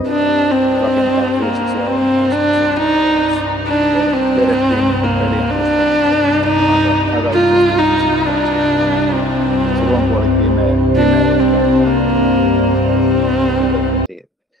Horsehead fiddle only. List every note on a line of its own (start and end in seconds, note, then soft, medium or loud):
0.08 0.53 D4 medium
0.52 1.44 C4 medium
1.42 1.88 A#3 medium
1.87 2.34 C4 medium
2.32 2.77 D4 medium
2.76 3.45 D#4 medium
3.68 4.15 D4 medium
4.13 5.05 C4 medium
5.03 5.52 A#3 medium
5.50 6.44 D4 loud
6.43 7.11 D#4 loud
7.33 7.80 F4 loud
7.78 8.28 D#4 medium
8.26 9.15 D4 medium
9.14 10.51 C4 medium
10.97 11.41 D4 loud
11.40 11.87 C4 medium
11.85 12.76 A#3 medium
12.74 14.06 C4 medium